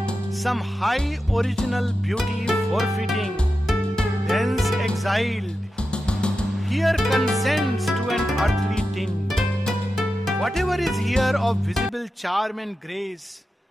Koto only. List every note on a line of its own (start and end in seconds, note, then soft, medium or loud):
0.00 0.71 D4 medium
0.00 1.46 E4 medium
0.00 1.83 G4 medium
2.20 3.98 B4 loud
2.49 3.68 A4 medium
2.79 3.09 G4 medium
3.09 3.21 G4 medium
3.21 4.04 F#4 medium
3.69 4.29 A4 medium
3.98 6.02 G4 medium
4.29 4.64 A4 medium
4.58 4.72 B4 medium
4.65 6.55 A4 medium
4.72 6.51 B4 medium
6.98 7.12 A4 loud
7.05 8.83 B4 medium
7.12 9.02 A4 medium
7.28 7.63 G4 medium
7.57 8.10 F#4 medium
7.87 8.18 E4 medium
8.10 8.54 F#4 medium
8.19 8.38 E4 medium
8.29 10.71 D4 medium
8.38 10.64 E4 medium
8.48 10.27 G4 medium
9.30 10.90 D5 medium
9.38 9.74 C5 medium
9.68 10.86 B4 medium
9.98 11.88 A4 medium
10.27 11.76 G4 medium
10.86 11.89 B4 medium
11.76 11.89 G4 loud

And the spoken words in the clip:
some high original beauty forfeiting, thence exiled, here consents to an earthly tinge. Whatever is here of visible charm and grace